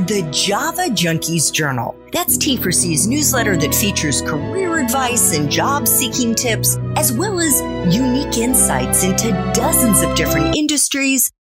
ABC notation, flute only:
X:1
M:6/8
L:1/8
Q:3/8=57
K:Alyd
V:1 name="Flute"
z6 | z3 e d2 | e2 A A3 | z3 e c2 |
=c2 A e2 =g |]